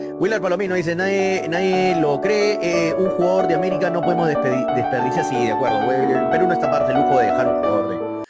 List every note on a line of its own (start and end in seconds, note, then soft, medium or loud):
0.00 0.30 D2 soft
0.00 0.24 A3 soft
0.00 0.24 D4 soft
0.00 0.24 F#4 soft
0.00 1.37 D5 medium
0.28 0.61 A3 soft
0.28 0.61 D4 soft
0.28 0.62 F#4 soft
0.66 1.01 A2 soft
1.01 1.34 A3 soft
1.01 1.35 D4 soft
1.01 1.35 F#4 soft
1.19 1.38 F#5 medium
1.37 1.71 A3 soft
1.37 1.71 D4 soft
1.37 1.71 F#4 soft
1.37 1.56 E5 soft
1.54 1.73 G5 medium
1.73 2.08 D2 medium
1.73 1.91 F#5 medium
1.90 2.25 E5 medium
2.07 2.38 A3 soft
2.07 2.38 D4 soft
2.07 2.38 F#4 soft
2.23 2.41 D5 medium
2.40 2.71 A3 soft
2.40 2.72 D4 soft
2.40 2.72 F#4 soft
2.40 2.74 E5 medium
2.73 3.07 A2 medium
2.73 2.90 D5 medium
2.88 3.07 C#5 medium
3.05 3.37 A3 soft
3.05 3.37 D4 soft
3.05 3.37 F#4 soft
3.05 3.24 D5 medium
3.21 3.40 E5 medium
3.39 3.70 A3 soft
3.39 3.70 D4 soft
3.39 3.70 F#4 soft
3.39 3.57 F#5 medium
3.54 3.72 C#5 medium
3.70 4.02 D2 medium
3.70 3.87 D5 medium
3.87 4.04 E5 medium
4.03 4.33 A#3 soft
4.03 4.34 D4 soft
4.03 4.34 G4 soft
4.03 4.20 F#5 medium
4.18 4.36 G5 medium
4.35 4.66 A#3 soft
4.35 4.66 D4 soft
4.35 4.66 G4 soft
4.35 4.53 D5 medium
4.52 4.69 E5 medium
4.68 5.01 D2 medium
4.68 4.85 F#5 medium
4.84 5.01 G5 medium
4.99 5.31 A3 soft
4.99 5.32 D4 soft
4.99 5.32 F#4 soft
4.99 5.17 A5 medium
5.17 5.34 G5 medium
5.34 5.64 A3 soft
5.34 5.64 D4 soft
5.34 5.64 F#4 soft
5.34 5.51 F#5 medium
5.51 5.67 A5 medium
5.67 5.98 C#2 medium
5.67 5.83 G5 loud
5.81 6.14 F#5 medium
6.00 6.29 A#3 soft
6.00 6.29 E4 soft
6.00 6.30 F#4 soft
6.15 6.31 E5 medium
6.31 6.61 A#3 soft
6.31 6.61 E4 soft
6.31 6.61 F#4 soft
6.31 6.64 F#5 medium
6.63 6.95 B1 medium
6.63 6.79 E5 medium
6.80 6.96 D5 medium
6.95 7.27 B3 soft
6.95 7.27 D4 soft
6.95 7.28 F#4 soft
6.95 7.10 F#5 medium
7.12 7.30 F#5 medium
7.29 7.62 B3 soft
7.29 7.63 D4 soft
7.29 7.63 F#4 soft
7.29 7.48 E5 medium
7.46 7.62 D5 medium
7.63 8.00 A2 medium
7.63 8.24 D5 medium
8.00 8.24 A3 soft
8.00 8.24 E4 soft
8.00 8.24 A4 soft